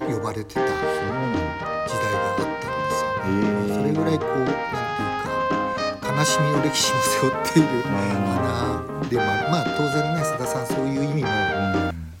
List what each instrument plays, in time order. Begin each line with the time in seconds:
0.04 grand piano D#3 A#3 D4
0.55 fingered electric bass C2, baritone saxophone C3, clean electric guitar D#4 G4 A#4, trumpet G4, kick, snare, crash
0.82 fingered electric bass D#2, grand piano D#3 A#3 D#4 G4 A#4 D#5, kick, crash
0.96 ride
1.08 fingered electric bass A#1, grand piano A#3 D#4 G4 A#4 D#5, trumpet A#4, kick, ride
1.22 snare
1.34 fingered electric bass F2, grand piano A#3 D#4 G4 A#4 D#5, clean electric guitar D#4 G4 A#4, snare, ride
1.60 fingered electric bass D#2, grand piano A#3 D#4 G4 A#4 D5, kick, ride
1.64 trumpet D#5
1.73 ride
1.86 grand piano A#3 D#4 G4 A#4 D#5, trumpet C5, kick, ride
1.99 snare
2.12 fingered electric bass F2, grand piano A#3 D#4 G4 A#4 F5, ride
2.37 fingered electric bass D#2, grand piano A#3 D#4 G4 A#4 D#5, clean electric guitar D#4 G4 A#4, snare, ride
2.42 trumpet A#4
2.64 fingered electric bass C2, grand piano A#3 D#4 G4 A#4 D#5, kick, ride
2.68 trumpet C5
2.77 fingered electric bass D2, snare
2.90 fingered electric bass D#2, grand piano D#3 A#3 D#4 G4 A#4 C5, kick, ride
3.04 ride
3.17 fingered electric bass A#1, grand piano A#3 D#4 G4 A#4 D#5, trumpet A#4, kick, ride
3.30 snare
3.42 fingered electric bass F2, grand piano A#3 D#4 G4 A#4 D#5, clean electric guitar D#4 G4 A#4, snare, ride
3.68 fingered electric bass D#2, grand piano A#3 D#4 G4 A#4 F5, kick, ride
3.82 ride
3.95 fingered electric bass D#3, grand piano A#3 D#4 G4 A#4 D#5, trumpet F4, ride
4.08 snare
4.20 fingered electric bass A#1, grand piano A#3 D#4 G4 A#4 D#5, trumpet G4, ride
4.46 fingered electric bass C2, grand piano A#3 D#4 G4 A#4 F5, clean electric guitar D#4 G4 A#4, trumpet A#4, snare, ride
4.72 fingered electric bass F1, grand piano A#3 D#4 G4 A#4 F5, trumpet G#4, kick, ride
4.85 fingered electric bass G1, snare
4.99 fingered electric bass G#1, grand piano G#2 C4 D#4 G#4 C5 D#5, kick, ride
5.12 ride
5.25 fingered electric bass D#2, grand piano C4 D#4 G#4 C5 D#5, trumpet C5, kick, ride
5.38 snare
5.50 fingered electric bass G#2, grand piano C4 D#4 G#4 C5 F5, clean electric guitar D#4 G#4 C5, snare, ride
5.76 fingered electric bass G2, grand piano C4 D#4 G#4 C5 D5, trumpet D#5, kick, ride
5.90 ride
6.02 fingered electric bass G#2, grand piano C4 D#4 G#4 C5 D#5, trumpet C5, kick, ride
6.16 snare
6.28 fingered electric bass D#2, grand piano C4 D#4 G#4 C5 D#5, ride
6.53 fingered electric bass F2, grand piano C4 D#4 G#4 C5 D#5, clean electric guitar D#4 G#4 C5, trumpet A#4, snare, ride
6.79 fingered electric bass F1, grand piano C4 D#4 G#4 C5 D#5, kick, open hi-hat, ride
6.83 trumpet C5
6.94 fingered electric bass G1, snare
7.06 fingered electric bass G#1, grand piano G#2 C4 D#4 G#4 C5 D#5, kick, hi-hat pedal, ride
7.20 ride
7.32 fingered electric bass D#2, grand piano C4 D#4 G#4 C5 D#5, trumpet A#4, kick, ride
7.46 snare
7.57 fingered electric bass G#2, grand piano C4 D#4 G#4 C5 D#5, clean electric guitar D#4 G#4 C5, snare, ride
7.84 fingered electric bass G2, grand piano C4 D#4 G#4 C5 D#5, kick, ride
7.98 ride
8.10 fingered electric bass G#2, grand piano C4 D#4 G#4 C5 D#5, trumpet F4, ride
8.24 snare
8.35 fingered electric bass G#1, grand piano C4 D#4 G#4 C5 D#5, trumpet G4, ride
8.62 grand piano C4 D#4 G#4 C5 D#5, clean electric guitar D#4 G#4 C5
8.76 fingered electric bass A#1
8.88 fingered electric bass D2, grand piano C4 D#4 G#4 C5 D#5
9.02 snare
9.14 fingered electric bass D#2, baritone saxophone D#2, grand piano D#3 A#3 D#4 G4 A#4 D#5, trumpet G5, kick, ride
9.28 ride
9.40 fingered electric bass A#1, grand piano A#3 D#4 G4 A#4 D#5, trumpet F5, kick, ride
9.53 snare
9.65 fingered electric bass F2, grand piano A#3 D#4 G4 A#4 D#5, clean electric guitar D#4 G4 A#4, snare, ride
9.92 fingered electric bass D#2, grand piano A#3 D#4 G4 A#4 D#5, kick, ride
10.06 ride
10.17 fingered electric bass D#3, grand piano A#3 D#4 G4 A#4 D#5, trumpet D#5, kick, ride
10.31 snare
10.39 trumpet A4
10.44 fingered electric bass A#1, grand piano A#3 D#4 G4 A#4 D#5, trumpet A#4, ride
10.69 fingered electric bass C2, grand piano A#3 D#4 G4 A#4 D#5, clean electric guitar D#4 G4 A#4, snare, ride
10.95 fingered electric bass C2, grand piano A#3 D#4 G4 A#4 D#5, kick, open hi-hat, ride
11.09 fingered electric bass D2, snare
11.22 baritone saxophone D#2, fingered electric bass D#2, grand piano D#3 A#3 D#4 G4 A#4 D#5, trumpet G5, kick, hi-hat pedal, ride
11.36 ride
11.47 fingered electric bass A#1, grand piano A#3 D#4 G4 A#4 D#5, kick, ride
11.52 trumpet F5
11.62 snare
11.74 fingered electric bass F2, grand piano A#3 D#4 G4 A#4 D5, clean electric guitar D#4 G4 A#4, snare, ride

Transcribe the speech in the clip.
呼ばれてた時代があったんですよね、まあ、それぐらいこうなんていうか悲しみの歴史も背負っているん。花でもある。まあ当然ね須田さんそういう意味もう、ん。